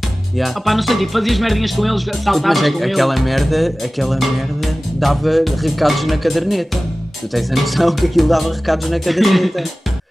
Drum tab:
HH |xxxxxxxxx-xxxxxx|x-xxx-xxx-xxxxxx|x-xxxxxxx-xxx-xx|
SD |----r-------r---|----r-------r---|----r-------r---|
BD |o-----oo-------o|o-----o-o-o--o--|o-----oo-------o|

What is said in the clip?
Yeah. Opá, não sei, tipo, fazias merdinhas com eles, saltavas Mas a- com aquela eles. merda, aquela merda dava recados na caderneta. Tu tens a noção que aquilo dava recados na caderneta.